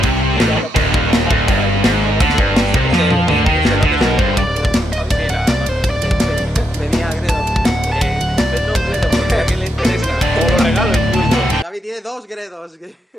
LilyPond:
<<
  \new Staff \with { instrumentName = "Lead electric guitar" } { \time 4/4 \tempo 4 = 165 r1 | r1 | r2. bes'8 c''8 | d''4 r8 ees''8 d''8 fis''8 d''8 c''8 |
d''4. r2 r8 | a''4 fis''8. a''16 fis''4 d''4 | c''8 d''8 d''4 r8. r32 g'32 a'8 c''8 | d''4 r8 ees''8 d''8 a''8 fis''8 g''8 | }
  \new Staff \with { instrumentName = "Distorted electric guitar" } { \clef bass \time 4/4 c4 a,8 r8 d,8 ees,4 d,8 | g,4 gis,4 d8 g,4 c8 | f4 d8 ees8 g,8 d8 b,8 g,8 | r1 |
r1 | r1 | r1 | <d, a, d>8 <d, a,>16 <d, a,>16 <d, a,>8 <d, a,>16 <d, a,>16 <d, a,>8 <d, a,>16 <d, a,>16 <d, a, d>8 <d, a, d>16 r16 | }
  \new Staff \with { instrumentName = "Picked electric bass" } { \clef bass \time 4/4 c,4 a,,8 r8 d,,8 ees,,4 d,,8 | g,,4 gis,,4 d,8 g,,4 c,8 | f,4 d,8 ees,8 g,,8 d,8 b,,8 g,,8 | d,,4 d,,4 d,,8 d,,8 c,8 d,,8 |
d,,8 d,,8 d,,8 d,,8 d,,8 d,,8 d,,8 ees,,8 | d,,4 d,,4 d,,8 d,,8 c,8 d,,8 | d,,8 d,,8 d,,8 d,,8 d,,8 d,,8 a,,8 ees,,8 | d,,4 d,,4 d,,8 d,,8 c,8 d,,8 | }
  \new DrumStaff \with { instrumentName = "Drums" } \drummode { \time 4/4 <cymc bd>4 <cymc sn>4 <cymc bd>8 bd8 <cymc sn>8 bd8 | <cymc bd>4 <cymc sn>4 <cymc bd>16 sn16 bd8 <cymc sn>8 bd8 | sn8 tommh8 toml8 bd8 sn8 bd8 sn8 bd8 | <bd cymr>8 cymr16 bd16 <cymr sn>8 cymr8 <bd cymr>8 cymr8 <cymr sn>8 cymr8 |
<bd cymr>8 cymr16 bd16 <cymr sn>8 cymr8 <bd cymr>8 cymr8 <cymr sn>8 cymr8 | <bd cymr>8 cymr16 bd16 <cymr sn>8 cymr8 <bd cymr>8 cymr8 <cymr sn>8 cymr8 | <bd cymr>8 cymr16 bd16 <cymr sn>8 <bd cymr>8 <bd cymr>8 cymr8 <cymr sn>8 cymr8 | <bd cymr>8 cymr16 bd16 <cymr sn>8 cymr8 <bd cymr>8 cymr8 <cymr sn>8 cymr8 | }
>>